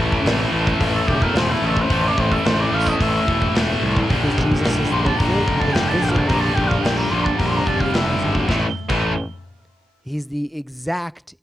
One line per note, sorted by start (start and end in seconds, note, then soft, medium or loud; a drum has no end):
0.00 0.18 A1 medium
0.00 0.55 A2 medium
0.00 0.53 E3 medium
0.00 0.52 A3 medium
0.12 kick medium
0.25 0.44 A1 medium
0.25 snare loud
0.25 open hi-hat soft
0.52 0.72 A1 medium
0.52 1.34 A2 medium
0.52 1.34 E3 medium
0.52 1.33 A3 medium
0.67 kick medium
0.80 1.00 A1 medium
0.80 kick medium
0.80 open hi-hat medium
0.94 1.09 A4 medium
1.08 1.27 E1 medium
1.08 1.24 G4 medium
1.08 kick medium
1.22 1.40 A#4 medium
1.22 kick medium
1.35 1.54 E1 medium
1.35 1.88 A2 medium
1.35 1.89 E3 medium
1.35 1.89 A3 medium
1.35 1.53 C5 medium
1.35 snare loud
1.35 open hi-hat soft
1.51 1.68 E4 medium
1.62 1.81 A1 medium
1.66 1.83 A4 medium
1.77 kick medium
1.81 1.92 C5 medium
1.90 2.09 A1 medium
1.90 2.71 A2 medium
1.90 2.71 E3 medium
1.90 2.72 A3 loud
1.90 2.08 C5 medium
1.90 kick loud
1.90 open hi-hat medium
2.07 2.21 D5 medium
2.18 2.37 A1 medium
2.18 2.34 C5 medium
2.18 kick medium
2.32 2.48 A4 medium
2.32 kick medium
2.45 2.65 A1 medium
2.45 2.63 C5 medium
2.45 snare loud
2.45 open hi-hat soft
2.61 2.76 D5 medium
2.72 2.92 A1 medium
2.72 3.54 A2 medium
2.72 3.54 E3 medium
2.72 3.53 A3 medium
2.72 2.89 F5 loud
2.87 3.03 D#5 medium
2.87 kick medium
3.00 3.19 A1 medium
3.00 3.56 E5 medium
3.00 kick medium
3.00 open hi-hat medium
3.28 3.47 E1 medium
3.28 kick medium
3.42 kick medium
3.54 3.74 E1 medium
3.54 4.08 A2 medium
3.54 4.09 E3 medium
3.54 4.09 A3 medium
3.54 snare loud
3.54 open hi-hat medium
3.82 4.01 C2 medium
3.97 kick medium
4.09 4.29 A#1 medium
4.09 4.90 G2 medium
4.09 4.91 D3 medium
4.09 4.91 G3 loud
4.09 kick medium
4.09 open hi-hat medium
4.38 4.57 A#1 medium
4.38 kick medium
4.51 kick medium
4.64 4.84 A#1 medium
4.64 snare loud
4.64 open hi-hat soft
4.92 5.11 A#1 medium
4.92 5.73 G2 medium
4.92 5.73 D3 medium
4.92 5.73 G3 medium
4.92 5.07 C6 medium
5.06 5.20 A5 medium
5.06 kick medium
5.18 5.39 A#1 medium
5.18 5.61 A#5 loud
5.18 kick medium
5.18 open hi-hat medium
5.48 5.67 F1 medium
5.48 kick medium
5.60 5.74 A5 medium
5.60 kick medium
5.73 5.94 F1 medium
5.73 6.28 G2 medium
5.73 6.28 D3 medium
5.73 6.29 G3 medium
5.73 5.90 G5 medium
5.73 snare loud
5.73 open hi-hat medium
5.88 6.04 A5 loud
6.02 6.21 A#1 medium
6.02 6.11 G5 medium
6.09 6.20 F5 medium
6.16 6.29 A5 medium
6.16 kick medium
6.27 6.49 A#1 medium
6.27 7.10 G2 medium
6.27 7.11 D3 medium
6.27 6.42 A#5 loud
6.27 kick medium
6.27 open hi-hat soft
6.32 7.10 G3 medium
6.40 6.56 A5 medium
6.55 6.76 A#1 medium
6.55 6.70 G5 loud
6.55 kick medium
6.68 6.84 F5 medium
6.68 kick medium
6.83 7.03 A#1 medium
6.83 6.98 G5 medium
6.83 snare loud
6.83 open hi-hat soft
6.97 7.12 A#5 medium
7.10 7.31 A#1 medium
7.10 7.92 G2 medium
7.10 7.93 D3 medium
7.10 7.92 G3 medium
7.10 7.26 C6 loud
7.24 7.40 A5 medium
7.24 kick medium
7.38 7.59 A#1 medium
7.38 7.49 A#5 medium
7.38 kick medium
7.38 open hi-hat soft
7.47 7.59 C6 loud
7.57 7.68 A#5 medium
7.67 7.86 F1 medium
7.67 7.82 A5 medium
7.67 kick medium
7.80 7.97 F5 medium
7.80 kick medium
7.94 8.13 F1 medium
7.94 8.47 G2 medium
7.94 8.47 D3 medium
7.94 8.48 G3 medium
7.94 8.36 E5 medium
7.94 snare loud
7.94 open hi-hat soft
8.22 8.41 G#1 medium
8.35 kick medium
8.48 8.64 A1 medium
8.48 8.65 A2 medium
8.48 8.65 E3 medium
8.48 8.65 A3 medium
8.48 kick loud
8.48 snare medium
8.89 9.15 A1 medium
8.89 9.11 A2 medium
8.89 9.12 E3 medium
8.89 9.12 A3 medium
8.89 kick medium
8.89 crash medium